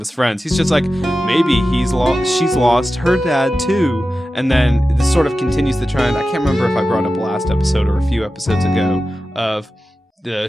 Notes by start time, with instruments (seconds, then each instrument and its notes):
0.51 upright bass F#1, nylon-string guitar F#3
1.02 nylon-string guitar C#4, twelve-string acoustic guitar F4
1.52 upright bass A1, nylon-string guitar F#3
2.03 nylon-string guitar C#4, twelve-string acoustic guitar F#4
2.52 upright bass B1, nylon-string guitar B3
3.03 nylon-string guitar B3, twelve-string acoustic guitar B4
3.53 upright bass F#2, nylon-string guitar B3
4.03 nylon-string guitar B3
4.51 upright bass C#2, nylon-string guitar C#4
5.00 nylon-string guitar C#4, twelve-string acoustic guitar F#4
5.47 upright bass G#1, nylon-string guitar C#4
5.94 nylon-string guitar C#4
5.99 twelve-string acoustic guitar G#4
6.44 upright bass F#2, nylon-string guitar F#3, twelve-string acoustic guitar A4
6.93 nylon-string guitar C#4
7.44 upright bass C#2, nylon-string guitar F#3
7.96 nylon-string guitar C#4
8.46 upright bass F#1, nylon-string guitar F#2 C#3 F#3 A3 C#4, twelve-string acoustic guitar F#4